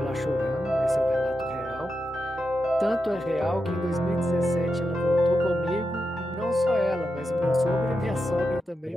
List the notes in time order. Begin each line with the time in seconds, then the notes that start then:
Already playing: C2 G2 G4 G5
0.14 C4
0.39 G4
0.65 E5
0.89 C5
1.14 G5
1.40 E6
1.65 G5
1.89 E6
2.14 G5
2.38 C5
2.64 E5
2.89 G4
3.13 C4
3.41 G2
3.65 F2
3.92 C3
4.17 C4
4.43 A4
4.68 F5
4.94 C5
5.17 A5
5.40 F6
5.67 A5
5.94 F6
6.17 A5
6.41 C5
6.66 F5
6.92 A4
7.17 C4
7.42 C3
7.66 C2
7.90 G2
8.15 C4
8.38 G4